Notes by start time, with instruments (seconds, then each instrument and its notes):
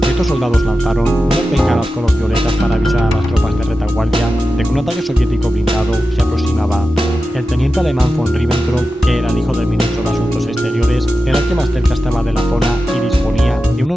Already playing: analog synth bass A#1
0.03 marimba F4, snare, closed hi-hat
0.28 marimba C#4, closed hi-hat
0.54 analog synth bass F1, marimba F4, kick, closed hi-hat
0.80 marimba F4, closed hi-hat
1.05 tine electric piano F3 C4 D#4 G#4, marimba C#4, closed hi-hat
1.31 marimba D#4, snare, closed hi-hat
1.56 analog synth bass F2, tine electric piano F3 C4 D#4 G#4, marimba C#4, kick, snare, closed hi-hat
1.82 marimba D#4, snare, closed hi-hat
2.08 analog synth bass C2, marimba F4, kick, closed hi-hat
2.33 analog synth bass G#1, marimba D#4, snare
2.47 snare
2.59 marimba F4, high tom
2.72 high tom
2.85 marimba F4, mid tom
2.98 mid tom
3.11 marimba C#4, floor tom
3.24 floor tom
3.36 analog synth bass A#1, tine electric piano A#2 A#3 C#4 G#4, marimba D#4, kick, closed hi-hat
3.62 marimba C#4, closed hi-hat
3.87 marimba D#4, closed hi-hat
4.13 tine electric piano A#2 A#3 C#4 F4, marimba F4, snare, closed hi-hat
4.38 marimba D#4, closed hi-hat
4.64 marimba C#4, closed hi-hat
4.90 marimba F4, snare, closed hi-hat
5.16 analog synth bass A#1, marimba D#4, kick, closed hi-hat
5.42 marimba F4, closed hi-hat
5.67 marimba F4, snare, closed hi-hat
5.93 marimba F#4, closed hi-hat
6.19 analog synth bass D#2, tine electric piano D#3 A#3 C#4 F#4, marimba D#4, kick, closed hi-hat
6.45 marimba C#4, closed hi-hat
6.71 marimba D#4, closed hi-hat
6.96 tine electric piano D#3 A#3 C#4 F#4, marimba F4, snare, closed hi-hat
7.22 marimba D#4, closed hi-hat
7.48 analog synth bass C#2, marimba C#4, closed hi-hat
7.74 marimba F4, closed hi-hat
8.00 analog synth bass D#3, marimba D#4, kick, snare, closed hi-hat
8.25 analog synth bass D#2, marimba F4, closed hi-hat
8.51 marimba F4, snare, closed hi-hat
8.77 marimba F#4, closed hi-hat
9.02 analog synth bass A#1, marimba D#4, kick, closed hi-hat
9.28 tine electric piano A#2 A#3 C#4 G#4, marimba C#4, closed hi-hat
9.54 marimba D#4, closed hi-hat
9.80 marimba F4, snare, closed hi-hat
10.05 tine electric piano A#2 A#3 C#4 G#4, marimba D#4, closed hi-hat
10.31 marimba C#4, closed hi-hat
10.57 marimba F4, closed hi-hat
10.82 analog synth bass A#1, marimba D#4, kick, closed hi-hat
11.08 marimba F4, closed hi-hat
11.33 marimba F4, snare, closed hi-hat
11.59 marimba F#4, closed hi-hat
11.84 analog synth bass F#1, marimba D#4, kick, closed hi-hat
12.11 marimba C#4, closed hi-hat
12.36 tine electric piano F#3 C#4 F4 A#4, marimba D#4, snare, closed hi-hat
12.62 marimba F4, snare, closed hi-hat
12.87 tine electric piano F#3 C#4 F4 C#5, marimba D#4, snare, closed hi-hat
13.12 analog synth bass F1, marimba C#4, kick, snare, closed hi-hat
13.38 analog synth bass A#1, tine electric piano A#3 F4 G#4 C#5, marimba F4, kick, closed hi-hat
13.64 analog synth bass A#2, marimba D#4, kick, closed hi-hat